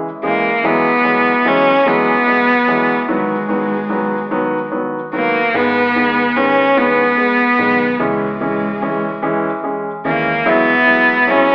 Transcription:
0.23 0.49 C#3 medium
0.23 0.49 E3 medium
0.23 0.49 G#3 medium
0.23 0.67 A#3 medium
0.64 0.90 E3 medium
0.64 0.90 F#3 medium
0.64 0.90 G#3 medium
0.64 1.49 B3 medium
1.04 1.30 E3 medium
1.04 1.30 F#3 medium
1.04 1.30 G#3 medium
1.45 1.71 E3 medium
1.45 1.71 F#3 medium
1.45 1.71 G#3 medium
1.45 1.89 C#4 medium
1.85 2.12 E3 medium
1.85 2.12 F#3 medium
1.85 2.12 G#3 medium
1.85 3.09 B3 medium
2.27 2.53 F#3 soft
2.27 2.53 G#3 medium
2.68 2.94 E3 medium
2.68 2.94 F#3 medium
2.68 2.94 G#3 medium
3.08 3.35 D#3 medium
3.08 3.35 F#3 medium
3.08 4.69 G#3 medium
3.08 3.35 B3 medium
3.49 3.75 D#3 medium
3.49 3.75 F#3 soft
3.49 3.76 B3 medium
3.89 4.16 D#3 medium
3.89 4.16 F#3 medium
3.89 4.16 B3 medium
4.31 4.57 D#3 medium
4.31 4.57 F#3 medium
4.31 4.58 B3 medium
4.71 4.98 D#3 medium
4.71 4.98 F#3 soft
4.71 4.98 B3 medium
5.13 5.39 D#3 medium
5.13 5.39 F#3 medium
5.13 5.57 A#3 medium
5.13 5.40 B3 medium
5.54 7.55 G#1 medium
5.54 5.80 D#3 medium
5.54 5.80 G#3 medium
5.54 5.80 B3 medium
5.54 6.38 B3 medium
5.95 6.21 D#3 medium
5.95 6.22 G#3 medium
5.95 6.22 B3 medium
6.36 6.62 D#3 medium
6.36 6.62 G#3 medium
6.36 6.63 B3 medium
6.36 6.80 C#4 medium
6.76 7.03 D#3 medium
6.76 7.03 G#3 medium
6.76 7.03 B3 medium
6.76 8.04 B3 medium
7.17 7.44 G#3 soft
7.17 7.44 B3 medium
7.59 7.98 B1 medium
7.59 7.85 D#3 medium
7.59 7.85 G#3 medium
7.59 7.85 B3 medium
7.99 10.01 C#2 medium
7.99 8.26 E3 medium
7.99 8.26 G#3 medium
7.99 9.65 G#3 medium
7.99 8.26 C#4 medium
8.40 8.67 E3 medium
8.40 8.67 G#3 medium
8.40 8.67 C#4 medium
8.81 9.08 E3 medium
8.81 9.08 G#3 medium
8.81 9.08 C#4 medium
9.22 9.49 E3 medium
9.22 9.49 G#3 medium
9.22 9.49 C#4 medium
9.63 9.90 G#3 medium
9.63 9.90 C#4 medium
10.05 10.44 D#2 medium
10.05 10.31 E3 medium
10.05 10.31 G#3 medium
10.05 10.50 A#3 medium
10.05 10.31 C#4 medium
10.46 11.54 E2 medium
10.46 10.72 F#3 medium
10.46 10.72 G#3 medium
10.46 11.32 B3 medium
10.46 10.72 E4 medium
10.86 11.13 F#3 medium
10.86 11.13 G#3 medium
10.86 11.13 E4 medium
11.27 11.54 F#3 medium
11.27 11.54 G#3 medium
11.27 11.54 C#4 medium
11.27 11.54 E4 medium

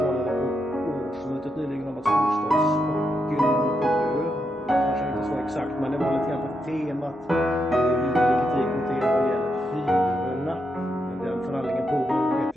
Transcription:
0.00 2.02 F#2 medium
0.00 1.57 C#3 soft
0.00 0.24 F#4 medium
0.00 2.07 A#4 medium
0.00 0.27 D#5 medium
0.00 2.07 E5 medium
0.27 2.02 A#3 soft
0.27 1.57 F#4 soft
0.27 1.57 C#5 soft
0.72 2.02 C#4 soft
2.06 4.66 G#2 soft
2.06 2.48 G#5 medium
2.06 2.51 C#6 medium
2.51 4.23 D#3 soft
2.51 3.36 D#5 medium
2.51 3.37 B5 medium
2.94 4.66 G#3 soft
3.39 4.66 B3 soft
3.39 3.81 D#5 medium
3.39 3.80 B5 medium
3.82 4.67 B4 medium
3.82 4.72 G#5 medium
4.69 7.25 C#2 medium
4.69 5.96 C#5 medium
4.69 6.03 F#5 medium
5.13 6.82 G#2 soft
5.56 7.25 C#3 soft
6.00 7.26 E3 medium
6.00 6.83 G#4 soft
6.00 6.83 E5 medium
7.29 9.83 E2 medium
7.29 7.69 E4 medium
7.29 7.69 B4 medium
7.71 9.39 B2 soft
7.71 8.12 F#4 medium
7.71 8.16 D#5 medium
8.15 9.83 E3 soft
8.15 8.97 B4 medium
8.15 9.03 F#5 medium
8.57 9.83 G#3 soft
9.01 9.83 G#4 medium
9.01 9.90 E5 medium
9.87 12.50 F#2 medium
9.87 11.60 A#4 medium
9.87 11.60 F#5 medium
10.31 12.05 C#3 soft
10.74 12.50 F#3 soft
11.19 12.50 A#3 soft
11.64 11.85 E5 medium
11.88 12.08 F#5 medium
12.09 12.30 D#4 medium
12.09 12.51 A#5 soft
12.31 12.51 C#4 medium

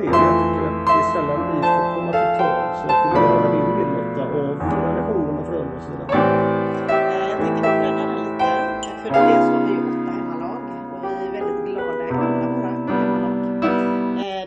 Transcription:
0.00 0.11 F#2 soft
0.00 0.11 E3 soft
0.00 0.12 G#3 soft
0.00 0.13 A#3 soft
0.00 0.13 D#4 soft
0.07 3.10 F2 medium
0.07 1.35 F3 medium
0.13 3.13 A3 medium
0.13 0.84 E5 medium
0.13 0.85 C6 medium
0.18 3.16 E3 medium
0.87 1.59 E5 medium
0.87 1.58 C6 medium
1.36 3.12 F3 soft
1.36 3.14 D4 soft
1.62 2.09 C5 medium
1.62 2.13 A5 medium
2.13 2.36 A4 medium
2.13 2.38 F5 medium
2.39 2.50 C5 medium
2.39 2.50 G5 medium
2.89 3.12 C5 medium
2.89 3.14 A5 medium
3.11 4.62 B2 medium
3.11 4.63 F3 medium
3.11 4.64 A3 medium
3.15 4.64 D4 medium
3.15 4.35 D5 medium
3.15 4.35 B5 medium
4.60 6.12 E2 soft
4.60 6.13 E3 soft
4.68 6.15 G#3 soft
4.68 6.17 D4 medium
6.09 9.13 A2 medium
6.09 6.13 C#5 medium
6.09 6.84 D5 medium
6.14 7.37 E3 medium
6.14 9.15 C4 medium
6.14 6.16 G4 medium
6.14 6.90 G4 medium
6.88 7.61 G4 medium
6.88 7.62 E5 medium
7.38 9.13 E3 soft
7.38 9.14 A3 soft
7.38 9.15 E4 medium
7.63 8.36 G4 medium
7.63 8.34 E5 medium
8.39 9.11 C5 medium
8.39 9.16 G5 medium
9.10 12.12 C#3 medium
9.10 12.12 B3 medium
9.14 12.15 D#4 medium
9.14 11.36 G#4 medium
9.14 11.35 F5 medium
9.20 12.17 F4 medium
11.03 11.55 G4 soft
11.41 11.98 G#4 soft
11.78 12.30 B4 soft
12.10 14.23 C3 soft
12.10 12.88 B3 soft
12.17 12.86 D4 soft
12.17 13.61 E4 medium
12.87 13.62 G3 medium
12.87 13.63 B3 medium
12.87 13.59 D4 medium
13.62 14.23 G3 medium
13.62 14.23 B3 medium
13.62 13.66 E4 medium
13.67 14.23 E4 soft

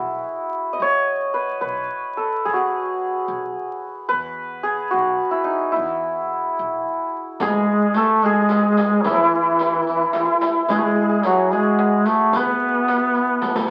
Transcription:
0.00 0.21 B1 medium
0.00 0.79 E4 medium
0.00 2.11 F#4 medium
0.00 1.37 G#4 medium
0.00 0.24 B4 loud
0.73 3.11 D#5 medium
0.80 1.51 E2 medium
0.80 3.37 C#5 loud
1.34 1.61 B4 medium
1.61 1.86 B1 medium
1.61 4.08 B4 medium
2.17 2.51 A4 medium
2.45 3.17 E2 medium
2.45 2.56 G#4 medium
2.53 4.90 F#4 medium
2.53 4.63 G#4 medium
3.28 3.52 B1 loud
4.09 4.82 E2 loud
4.09 6.82 B4 loud
4.63 7.42 G#4 medium
4.91 5.17 B1 medium
4.91 8.15 F#4 medium
5.31 5.50 E4 medium
5.44 5.78 D#4 medium
5.72 9.06 E4 medium
5.76 6.47 E2 loud
6.59 6.83 B1 loud
7.40 8.35 E2 medium
7.40 7.96 G#3 medium
7.40 8.03 G#4 loud
7.40 riq medium
7.40 tombak dum medium
7.94 8.24 A3 medium
7.94 8.31 A4 medium
7.94 riq medium
7.94 tombak tek medium
8.22 9.04 G#3 medium
8.22 8.33 G#4 loud
8.22 riq soft
8.34 8.41 G#4 medium
8.42 8.49 G#4 medium
8.49 8.56 G#4 medium
8.49 riq medium
8.49 tombak tek medium
8.56 8.63 G#4 medium
8.64 8.72 G#4 medium
8.72 8.80 G#4 medium
8.77 8.85 G#4 medium
8.77 riq soft
8.77 tombak tek medium
8.86 8.91 G#4 medium
8.91 10.70 G#4 medium
9.02 9.29 E2 medium
9.02 9.13 E3 medium
9.02 9.13 E4 medium
9.02 riq medium
9.02 tombak dum medium
9.11 9.20 F#3 medium
9.11 9.23 E4 medium
9.18 10.42 E3 medium
9.23 9.29 E4 medium
9.29 9.34 E4 soft
9.34 9.42 E4 medium
9.43 9.52 E4 soft
9.52 9.59 E4 medium
9.59 9.65 E4 soft
9.59 riq soft
9.59 tombak tek medium
9.65 9.73 E4 soft
9.74 9.82 E4 soft
9.82 9.89 E4 medium
9.87 9.96 E4 soft
9.87 riq soft
9.97 10.03 E4 medium
10.04 10.12 E4 medium
10.13 10.19 E4 medium
10.13 riq medium
10.13 tombak tek medium
10.20 10.25 E4 medium
10.25 13.70 E4 medium
10.41 riq soft
10.41 tombak tek medium
10.68 11.63 E2 loud
10.68 10.78 G#3 medium
10.68 10.79 G#4 medium
10.68 riq medium
10.68 tombak dum medium
10.76 10.85 A3 medium
10.76 10.86 G#4 medium
10.83 11.26 G#3 medium
10.83 10.95 G#4 medium
10.95 11.01 G#4 medium
11.02 11.09 G#4 medium
11.09 11.52 G#4 medium
11.23 11.54 F#3 medium
11.23 13.70 F#4 medium
11.23 riq soft
11.23 tombak tek medium
11.51 12.08 G#3 medium
11.51 13.70 G#4 medium
11.51 riq soft
11.79 tombak tek medium
12.06 12.37 A3 medium
12.06 riq soft
12.06 tombak tek medium
12.33 12.57 E2 loud
12.33 13.70 B3 medium
12.33 13.70 B4 loud
12.33 riq medium
12.33 tombak dum medium
12.88 riq soft
12.88 tombak tek medium
13.15 riq soft
13.42 riq medium
13.42 tombak tek medium
13.56 riq medium
13.56 tombak ka medium

